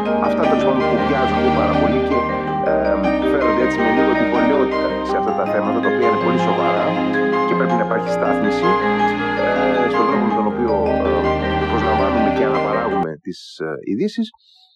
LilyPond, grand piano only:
\new Staff \with { instrumentName = "Grand piano" } { \time 7/8 \key ees \major \tempo 4 = 161 bes'8 ees'8 d'8 r8 bes'8 c''8 g'8 | bes'8 ees'8 d'8 r8 bes'8 c''8 g'8 | bes'8 ees'8 d'8 r8 bes'8 c''8 g'8 | bes'8 ees'8 d'8 r8 bes'8 c''8 g'8 |
aes'8 ees'8 r4 aes'8 c''8 f'8 | aes'8 ees'8 r4 aes'8 c''8 f'8 | bes'8 r4. bes'8 c''8 aes'8 | bes'8 r4. bes'8 c''8 aes'8 |
bes'8 r4. bes'8 c''8 g'8 | bes'8 r4. bes'8 c''8 g'8 | }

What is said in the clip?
αυτά τέλος πάντων που βιάζονται πάρα πολύ και ε, φέρονται έτσι με λίγο επιπολαιότητα σε αυτά τα θέματα, τα οποία είναι πολύ σοβαρά και πρέπει να υπάρχει στάθμιση ε, στον τρόπο με τον οποίο ε, προσλαμβάνουμε και αναπαράγουμε τις ε, ειδήσεις,